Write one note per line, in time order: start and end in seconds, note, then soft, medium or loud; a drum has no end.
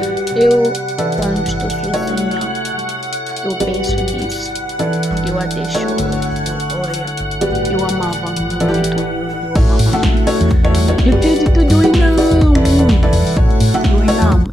0.00 0.96 G3 medium
0.00 0.96 F#4 medium
0.00 0.96 G4 medium
0.00 0.96 B4 medium
0.00 0.96 D5 medium
0.00 9.54 F#5 medium
0.00 closed hi-hat medium
0.17 closed hi-hat soft
0.27 closed hi-hat medium
0.41 closed hi-hat soft
0.51 closed hi-hat medium
0.65 closed hi-hat soft
0.75 closed hi-hat medium
0.89 closed hi-hat soft
0.98 1.91 E3 medium
0.98 1.91 E4 medium
0.98 1.91 A4 medium
0.98 1.91 B4 medium
0.98 1.91 D5 medium
0.98 closed hi-hat medium
1.12 closed hi-hat soft
1.22 closed hi-hat medium
1.36 closed hi-hat soft
1.46 closed hi-hat medium
1.60 closed hi-hat soft
1.70 closed hi-hat medium
1.84 closed hi-hat soft
1.94 3.58 A3 medium
1.94 3.58 E4 medium
1.94 3.58 F#4 medium
1.94 3.58 A4 medium
1.94 3.58 C#5 medium
1.94 closed hi-hat medium
2.07 closed hi-hat soft
2.17 closed hi-hat medium
2.31 closed hi-hat soft
2.41 closed hi-hat medium
2.55 closed hi-hat soft
2.65 closed hi-hat medium
2.79 closed hi-hat soft
2.89 closed hi-hat medium
3.03 closed hi-hat soft
3.13 closed hi-hat medium
3.27 closed hi-hat soft
3.36 closed hi-hat medium
3.50 closed hi-hat soft
3.60 4.77 G3 medium
3.60 4.77 F#4 medium
3.60 4.77 G4 medium
3.60 4.77 B4 medium
3.60 4.77 D5 medium
3.60 closed hi-hat medium
3.74 closed hi-hat soft
3.84 closed hi-hat medium
3.98 closed hi-hat soft
4.08 closed hi-hat medium
4.22 closed hi-hat soft
4.32 closed hi-hat medium
4.45 closed hi-hat soft
4.55 closed hi-hat medium
4.69 closed hi-hat soft
4.79 5.72 E3 medium
4.79 5.72 E4 medium
4.79 5.72 A4 medium
4.79 5.72 B4 medium
4.79 5.72 D5 medium
4.79 closed hi-hat medium
4.93 closed hi-hat soft
5.03 closed hi-hat medium
5.17 closed hi-hat soft
5.27 closed hi-hat medium
5.41 closed hi-hat soft
5.51 closed hi-hat medium
5.65 closed hi-hat soft
5.75 7.39 A3 medium
5.75 7.39 E4 medium
5.75 7.39 F#4 medium
5.75 7.39 A4 medium
5.75 7.39 C#5 medium
5.75 closed hi-hat medium
5.88 closed hi-hat soft
5.98 closed hi-hat medium
6.12 closed hi-hat soft
6.22 closed hi-hat medium
6.36 closed hi-hat soft
6.46 closed hi-hat medium
6.60 closed hi-hat soft
6.70 closed hi-hat medium
6.84 closed hi-hat soft
6.94 closed hi-hat medium
7.07 closed hi-hat soft
7.17 closed hi-hat medium
7.31 closed hi-hat soft
7.41 8.58 G3 medium
7.41 8.58 F#4 medium
7.41 8.58 G4 medium
7.41 8.58 B4 medium
7.41 8.58 D5 medium
7.41 closed hi-hat medium
7.55 closed hi-hat soft
7.65 closed hi-hat medium
7.79 closed hi-hat soft
7.89 closed hi-hat medium
8.03 closed hi-hat soft
8.13 closed hi-hat medium
8.27 closed hi-hat soft
8.36 closed hi-hat medium
8.50 closed hi-hat soft
8.60 9.08 E3 medium
8.60 9.08 E4 medium
8.60 9.08 A4 medium
8.60 9.08 B4 medium
8.60 9.08 D5 medium
8.60 closed hi-hat medium
8.74 closed hi-hat soft
8.84 closed hi-hat medium
8.98 closed hi-hat soft
9.55 9.65 A1 loud
9.55 9.90 A3 medium
9.55 9.90 E4 medium
9.55 9.90 F#4 medium
9.55 9.90 A4 medium
9.55 9.90 C#5 medium
9.55 14.46 F#5 medium
9.55 kick loud
9.55 closed hi-hat medium
9.55 crash loud
9.69 closed hi-hat soft
9.79 9.88 A2 loud
9.79 open hi-hat loud
9.93 10.25 A3 loud
9.93 10.25 E4 medium
9.93 10.25 F#4 medium
9.93 10.25 A4 medium
9.93 10.25 F#5 loud
9.93 closed hi-hat medium
10.03 kick loud
10.03 snare loud
10.03 closed hi-hat medium
10.17 closed hi-hat soft
10.27 10.47 A3 loud
10.27 10.47 E4 medium
10.27 10.47 F#4 medium
10.27 10.47 A4 medium
10.27 10.47 C#5 loud
10.27 open hi-hat loud
10.41 10.93 E2 loud
10.41 closed hi-hat medium
10.51 kick loud
10.51 closed hi-hat medium
10.65 10.85 A3 medium
10.65 10.85 E4 medium
10.65 10.85 F#4 medium
10.65 10.85 A4 medium
10.65 10.85 C#5 loud
10.65 finger snap medium
10.65 closed hi-hat soft
10.75 finger snap medium
10.75 open hi-hat loud
10.88 11.07 A3 medium
10.88 11.07 E4 medium
10.88 11.07 F#4 medium
10.88 11.07 A4 medium
10.88 11.07 C#5 medium
10.88 closed hi-hat medium
10.98 kick loud
10.98 snare loud
10.98 closed hi-hat medium
11.12 11.19 F#1 medium
11.12 11.44 G3 loud
11.12 11.44 F#4 medium
11.12 11.44 G4 medium
11.12 11.44 B4 medium
11.12 11.44 D5 loud
11.12 finger snap medium
11.12 closed hi-hat soft
11.22 open hi-hat loud
11.36 closed hi-hat medium
11.46 11.55 G1 loud
11.46 11.80 G3 medium
11.46 11.80 F#4 medium
11.46 11.80 G4 medium
11.46 11.80 B4 medium
11.46 11.80 D5 medium
11.46 kick loud
11.46 closed hi-hat medium
11.60 closed hi-hat soft
11.70 11.79 G2 loud
11.70 open hi-hat loud
11.84 12.15 G3 loud
11.84 12.15 F#4 medium
11.84 12.15 G4 medium
11.84 12.15 B4 medium
11.84 12.15 F#5 loud
11.84 closed hi-hat medium
11.94 kick loud
11.94 snare loud
11.94 closed hi-hat medium
12.08 closed hi-hat soft
12.18 12.38 F#4 loud
12.18 12.38 G4 medium
12.18 12.38 B4 medium
12.18 12.38 D5 loud
12.18 open hi-hat loud
12.31 12.60 E1 medium
12.31 closed hi-hat medium
12.41 kick loud
12.41 closed hi-hat medium
12.55 12.76 E3 medium
12.55 12.76 E4 medium
12.55 12.76 A4 medium
12.55 12.76 B4 medium
12.55 12.76 D5 loud
12.55 finger snap medium
12.55 closed hi-hat soft
12.65 13.07 E1 medium
12.65 finger snap medium
12.65 open hi-hat loud
12.79 12.98 E3 medium
12.79 12.98 E4 medium
12.79 12.98 A4 medium
12.79 12.98 B4 medium
12.79 12.98 D5 medium
12.79 closed hi-hat medium
12.89 kick loud
12.89 snare loud
12.89 closed hi-hat medium
13.03 13.34 E3 loud
13.03 13.34 E4 medium
13.03 13.34 A4 medium
13.03 13.34 B4 medium
13.03 13.34 D5 loud
13.03 finger snap medium
13.03 closed hi-hat soft
13.13 13.22 E1 medium
13.13 open hi-hat loud
13.27 open hi-hat medium
13.37 13.46 A1 loud
13.37 13.71 A3 medium
13.37 13.71 E4 medium
13.37 13.71 F#4 medium
13.37 13.71 A4 medium
13.37 13.71 C#5 medium
13.37 kick loud
13.37 closed hi-hat medium
13.50 closed hi-hat soft
13.60 13.69 A2 loud
13.60 open hi-hat loud
13.74 14.06 A3 loud
13.74 14.06 E4 medium
13.74 14.06 F#4 medium
13.74 14.06 A4 medium
13.74 14.06 F#5 loud
13.74 closed hi-hat medium
13.84 kick loud
13.84 snare loud
13.84 closed hi-hat medium
13.98 closed hi-hat soft
14.08 14.28 A3 loud
14.08 14.28 E4 medium
14.08 14.28 F#4 medium
14.08 14.28 A4 medium
14.08 14.28 C#5 loud
14.08 open hi-hat loud
14.22 14.46 E2 loud
14.22 closed hi-hat medium
14.32 kick loud
14.32 closed hi-hat soft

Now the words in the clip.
Eu quando estou sozinha, eu penso nisso. Eu até choro. Eu, olha, eu amava muito o miúdo, eu amava muito. E o pior de tudo, eu ainda amo. Eu ainda amo.